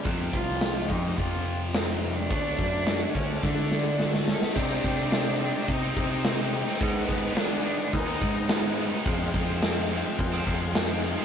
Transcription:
<<
  \new Staff \with { instrumentName = "Tonewheel organ" } { \time 4/4 \key c \minor \tempo 4 = 107 << { r1 | r1 | ees'''1~ | ees'''1 |
c'''1 | } \\ { r1 | r1 | <c'' g''>1 | <ces'' aes''>1 |
<aes' f''>1 | } >> }
  \new Staff \with { instrumentName = "Cello" } { \time 4/4 \key c \minor r8 f'4 ees'8 f'4 c'8. d'16~ | d'4. des'8 d'4. des'16 b16 | d'2 ees'4. r8 | ces'4 d'4 ees'4. r8 |
r1 | }
  \new Staff \with { instrumentName = "Distorted electric guitar" } { \clef bass \time 4/4 \key c \minor <f, c f>2 <f, c f>2 | <d a d'>2 <d a d'>2 | <c g c' ees'>8 <c g c' ees'>16 <g c' ees'>16 <c g c' ees'>8 <c g c' ees'>16 <g c' ees'>8. <c g c' ees'>16 <g c' ees'>16 <c g c' ees'>8 <c g c' ees'>16 <g c' ees'>16 | <aes, ees aes ces' ees'>8 <ees aes ces' ees'>16 <aes ces' ees'>16 <aes, ees aes ces' ees'>8 <ees aes ces' ees'>16 <aes ces' ees'>8. <ees aes ces' ees'>16 <aes ces' ees'>16 <aes, ees aes ces' ees'>8 <ees aes ces' ees'>16 <aes ces' ees'>16 |
<f, c f aes c'>8 <c f aes c'>16 <f aes c'>16 <f, c f aes c'>8 <c f aes c'>16 <f aes c'>8. <c f aes c'>16 <f aes c'>16 <f, c f aes c'>8 <c f aes c'>16 <f aes c'>16 | }
  \new Staff \with { instrumentName = "Distorted electric guitar" } { \clef bass \time 4/4 \key c \minor <f, c f>1 | <d a d'>1 | <c g c' ees'>8. <g c' ees'>16 <c g c' ees'>8 <c g c' ees'>8. <g c' ees'>16 <c g c' ees'>8 <c g c' ees'>16 <g c' ees'>8 <g c' ees'>16 | <aes, ees aes ces' ees'>8. <aes ces' ees'>16 <aes, ees aes ces' ees'>8 <ees aes ces' ees'>8. <aes ces' ees'>16 <ees aes ces' ees'>8 <aes, ees aes ces' ees'>16 <aes ces' ees'>8 <aes ces' ees'>16 |
<f, c f aes c'>8. <f aes c'>16 <f, c f aes c'>8 <c f aes c'>8. <f aes c'>16 <c f aes c'>8 <f, c f aes c'>16 <f aes c'>8 <f aes c'>16 | }
  \new Staff \with { instrumentName = "Picked electric bass" } { \clef bass \time 4/4 \key c \minor f,8 c,4 f,8 f,2 | d,8 fis,4 d,8 d2 | c8 c4. c8 c4. | aes,8 aes,8 r4 ees,8 aes,4. |
f,8 f,4. f,8 f,4. | }
  \new DrumStaff \with { instrumentName = "Drums" } \drummode { \time 4/4 <hho bd>8 bd8 <hho sn>8 bd8 <hho bd>4 <hho sn>4 | <hho bd>8 bd8 <hho sn>8 bd8 <bd sn>8 sn8 sn16 sn16 sn16 sn16 | <cymc bd>8 <hho bd sn>8 <hho sn>8 hho8 <hho bd>8 <hho bd>8 <hho sn>8 hho16 sn16 | <hho bd>8 <hho bd sn>8 <hho sn>8 hho8 <hho bd>8 <hho bd>8 <hho sn>8 hho8 |
<hho bd>8 <hho bd sn>8 <hho sn>8 hho8 <hho bd>8 <hho bd>8 <hho sn>8 hho8 | }
>>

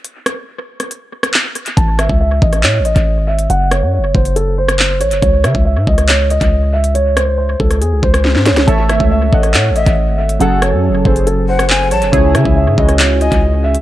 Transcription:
<<
  \new Staff \with { instrumentName = "Flute" } { \time 4/4 \key fis \dorian \tempo 4 = 139 r1 | r1 | r1 | r1 |
r1 | r2 r8 e''8 r4 | r2 r8 fis''8 gis''8 a''8 | r2 r8 gis''8 r4 | }
  \new Staff \with { instrumentName = "Grand piano" } { \time 4/4 \key fis \dorian r1 | a''8 e''8 e''8 dis''8 cis''8 dis''4 e''8 | fis''8 cis''8 cis''8 bis'8 a'8 bis'4 cis''8 | cis''8 e''8 e''8 dis''8 cis''8 dis''4 e''8 |
cis''8 bis'8 bis'8 a'8 gis'8 bis'4 cis''8 | a''8 e''8 e''8 dis''8 cis''8 dis''4 e''8 | fis''8 cis''8 cis''8 bis'8 a'8 bis'4 cis''8 | cis''8 e''8 e''8 dis''8 cis''8 dis''4 e''8 | }
  \new Staff \with { instrumentName = "Synth keys" } { \time 4/4 \key fis \dorian r1 | r1 | r1 | r1 |
r1 | <a a' cis'' e''>4 r8 <a a' cis'' fis''>4. r4 | <fis cis' gis' a'>4 r8 <fis cis' gis' a'>4. r4 | <cis cis' e' gis'>4 r8 <cis cis' e' fis'>4. r4 | }
  \new Staff \with { instrumentName = "808-style bass" } { \clef bass \time 4/4 \key fis \dorian r1 | a,,8 gis,,16 cis,8. a,,8 a,16. a,,16. a,,8 gis,,8. | fis,,8. fis,16. fis,,16. fis,,2 a,,16 fis,,16 | cis,8 cis16 cis,8 gis,16 cis,4~ cis,16 cis,4~ cis,16~ |
cis,4. cis,8 e,16 cis,16 cis,8. gis,16. cis,16. | a,,8 gis,,16 cis,8. a,,8 a,16. a,,16. a,,8 gis,,8. | fis,,8. fis,16. fis,,16. fis,,2 a,,16 fis,,16 | cis,8 cis16 cis,8 gis,16 cis,4~ cis,16 cis,4~ cis,16 | }
  \new DrumStaff \with { instrumentName = "Drums" } \drummode { \time 4/4 hh8 <hh ss>8 r8. <hh ss>16 hh8. <hh ss>16 hc8 hh16 hh16 | <hh bd>8 <hh ss>16 bd16 r8 bd16 <hh ss>16 <hc hh>8 hh16 <hh bd>16 r8. hh16 | hh8 <hh ss>8 r8 bd16 hh16 hh8. <hh ss>16 hc8 hh16 hh16 | <hh bd>8 <hh ss>16 bd16 r8 bd16 <hh ss>16 <hc hh>8 hh16 <hh bd>16 r8. hh16 |
hh8 <hh ss>8 r8 bd16 <hh ss>16 hh8 bd16 <hh ss>16 sn16 sn16 <hh sn>16 <hh sn>16 | <hh bd>8 <hh ss>16 bd16 r8 bd16 <hh ss>16 <hc hh>8 hh16 <hh bd>16 r8. hh16 | hh8 <hh ss>8 r8 bd16 hh16 hh8. <hh ss>16 hc8 hh16 hh16 | <hh bd>8 <hh ss>16 bd16 r8 bd16 <hh ss>16 <hc hh>8 hh16 <hh bd>16 r8. hh16 | }
>>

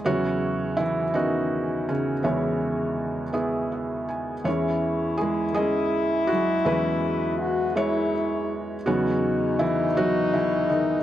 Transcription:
<<
  \new Staff \with { instrumentName = "French horn" } { \time 6/8 \key e \major \tempo 4. = 54 r2. | r2. | e'2.~ | e'4 fis'8 e'4 r8 |
dis'2. | }
  \new Staff \with { instrumentName = "Felt piano" } { \time 6/8 \key e \major << { <fis b cis' fis'>4 <e e'>8 <dis dis'>4 <cis cis'>8 | <cis gis cis'>4. r8 e''8 gis''8 | <e gis cis'>4 <gis gis'>8 <gis cis' gis'>4 <fis fis'>8 | <e gis cis' e'>2 r4 |
<fis fis'>4 <e e'>8 <fis fis'>8 <e e'>8 <dis dis'>8 | } \\ { <b e' cis''>4. <b cis' fis'>4. | <b e' cis''>4. <b e' gis'>4. | <gis e' cis''>4. <gis e' dis''>4. | <gis b'>4. <gis e' cis''>4. |
<b cis' cis''>4. <e b cis''>4. | } >> }
  \new Staff \with { instrumentName = "Felt piano" } { \clef bass \time 6/8 \key e \major <e, cis>2. | <e, e>2. | <e, e>2. | <e, e>2. |
<e, cis>2. | }
>>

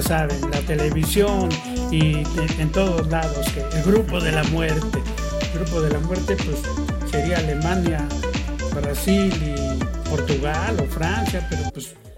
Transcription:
<<
  \new Staff \with { instrumentName = "Synth arpeggio sound" } { \time 4/4 \key a \minor \tempo 4 = 123 f'16 f16 f16 e'16 f16 f16 f'16 f16 d'16 f16 b4~ b16 r16 | c''16 e'16 e'16 b'16 e'16 e'16 c''16 e'16 d''16 e'16 e''4~ e''16 r16 | a'16 a16 a16 g'16 a16 a16 a'16 a16 b'16 a16 d''4~ d''16 r16 | c''16 d'16 d'16 b'16 d'16 d'16 c''16 d'16 d''16 d'16 f''4~ f''16 r16 |
c''16 d'16 d'16 b'16 d'16 d'16 c''16 d'16 d''16 d'16 e''4~ e''16 r16 | d''16 e'16 e'16 b'16 e'16 e'16 d''16 e'16 e''16 e'16 g''4~ g''16 r16 | }
  \new Staff \with { instrumentName = "Sub bass" } { \clef bass \time 4/4 \key a \minor r8 b,,16 a,,16 r8 b,,16 b,,16 r8 a,,16 e,16 r8 b,,16 b,,16 | r8 a,,16 a,,16 r8 a,,16 a,,16 r8 a,,16 a,,16 r8 a,,16 a,,16 | r8 a,,16 g,,16 r8 a,,16 a,,16 r8 a,,16 a,,16 r8 a,,16 a,,16 | r8 d,16 d,16 r8 d,16 d,16 r8 d,16 d,16 r8 d,16 d,16 |
r8 d,16 c,16 r8 d,16 d,16 r8 d,16 d,,16 r8 d,16 d,16 | r8 e,16 e,16 r8 e,16 e,16 r8 e,16 e,16 r8 e,16 e,16 | }
  \new DrumStaff \with { instrumentName = "Drums" } \drummode { \time 4/4 <hh bd>16 hh16 hho16 hh16 <hc hh bd>16 hh16 hho16 <hh bd>16 <hh bd>16 <hc hh>16 hho16 hh16 <hc hho>16 hh16 hho16 hh16 | <hh bd cymr>16 hh16 <hho cymr>16 hh16 <hc hh bd cymr>16 hh16 <hho cymr>16 hh16 <hh bd cymr>16 hh16 <hho cymr>16 hh16 <hc hh bd cymr>16 hh16 <hho cymr>16 hh16 | <hh bd cymr>16 hh16 <hho cymr>16 hh16 <hc hh bd cymr>16 hh16 <hho cymr>16 hh16 <hh bd cymr>16 <hc hh>16 <hho cymr>16 hh16 <hc hho bd cymr>16 hh16 <hho cymr>16 hh16 | <hh bd cymr>16 hh16 <hho cymr>16 hh16 <hc hh bd cymr>16 hh16 <hho cymr>16 hh16 <hh bd cymr>16 hh16 <hho cymr>16 hh16 <hc hh bd cymr>16 hh16 <hho cymr>16 hh16 |
<hh bd cymr>16 hh16 <hho cymr>16 hh16 <hc hh bd cymr>16 hh16 <hho cymr>16 <hh bd>16 <hh bd cymr>16 <hc hh>16 <hho cymr>16 hh16 <hc hho bd cymr>16 hh16 <hho cymr>16 hh16 | <hh bd cymr>16 hh16 <hho cymr>16 hh16 <hc hh bd cymr>16 hh16 <hho cymr>16 hh16 <hh bd cymr>16 hh16 <hho cymr>16 hh16 <hc hh bd cymr>16 hh16 <hho cymr>16 hh16 | }
>>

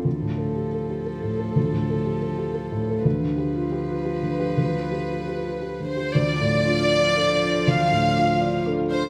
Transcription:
<<
  \new Staff \with { instrumentName = "Violin section" } { \time 3/4 \key d \dorian \tempo 4 = 119 a'2.~ | a'2. | b'2.~ | b'2~ b'8 c''8 |
d''2. | f''2 r8 c''8 | }
  \new Staff \with { instrumentName = "Felt piano" } { \time 3/4 \key d \dorian \tuplet 3/2 { d,8 a,8 a'8 g'8 a'8 g'8 a'8 a,8 a'8 } | \tuplet 3/2 { d,8 a,8 a'8 g'8 a'8 g'8 a'8 a,8 a'8 } | \tuplet 3/2 { d,8 d8 g'8 f'8 g'8 f'8 g'8 d8 g'8 } | \tuplet 3/2 { d,8 d8 g'8 f'8 g'8 f'8 g'8 d8 g'8 } |
d,8 a,8 f'8 d''8 a'8 d'8 | d,8 a,8 f'8 d''8 a'8 d'8 | }
  \new Staff \with { instrumentName = "Marimba" } { \time 3/4 \key d \dorian r2. | r2. | r2. | r2. |
d'16 f'16 r8 d'16 f'16 r16 f'16 d'16 f'16 f'16 a'16 | d'16 f'16 r8 d'16 f'16 d''16 f'16 d'16 f'16 f'16 a'16 | }
  \new Staff \with { instrumentName = "Cello" } { \clef bass \time 3/4 \key d \dorian f2.~ | f2. | f2.~ | f2~ f8 r8 |
f2.~ | f2. | }
>>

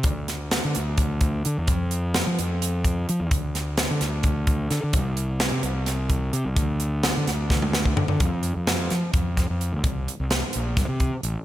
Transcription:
<<
  \new Staff \with { instrumentName = "Fingered electric bass" } { \clef bass \time 7/8 \key c \mixolydian \tempo 4 = 128 d,4~ d,16 d16 d,4. d16 e,16 | f,4~ f,16 f16 f,4. f16 e,16 | d,4~ d,16 d16 d,4. d16 d16 | c,4~ c,16 c16 c,4. c16 c,16 |
d,4~ d,16 d16 d,4. d16 d16 | f,8. f,8. f16 r16 f,8. f,8 d,16 | c,8 r16 c,8 r16 bes,,8 g,16 c8 r16 a,,16 r16 | }
  \new DrumStaff \with { instrumentName = "Drums" } \drummode { \time 7/8 <hh bd>8 <hh sn>8 <hh sn>8 hh8 <hh bd>8 <hh bd>8 hh8 | <hh bd>8 hh8 <hh sn>8 hh8 hh8 <hh bd>8 hh8 | <hh bd>8 <hh sn>8 <hh sn>8 <hh sn>8 <hh bd>8 <hh bd>8 <hh sn>8 | <hh bd>8 hh8 <hh sn>8 hh8 <hh sn>8 <hh bd>8 hh8 |
<hh bd>8 hh8 <hh sn>8 <hh sn>8 <bd sn>16 tommh16 sn16 bd16 tomfh16 tomfh16 | <hh bd>8 hh8 <hh sn>8 <hh sn>8 <hh bd>8 <hh bd sn>8 hh8 | <hh bd>8 hh8 <hh sn>8 hh8 <hh bd sn>8 <hh bd>8 hh8 | }
>>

